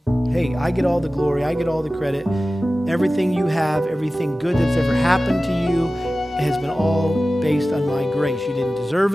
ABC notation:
X:1
M:6/8
L:1/8
Q:3/8=54
K:Bm
V:1 name="Violin"
z6 | z6 | c2 e f3 | B2 A B3 |]
V:2 name="Grand piano"
B,,, B, C F B F | G,, B, D G B G | B,,, B, C F B F | G,, B, D G B G |]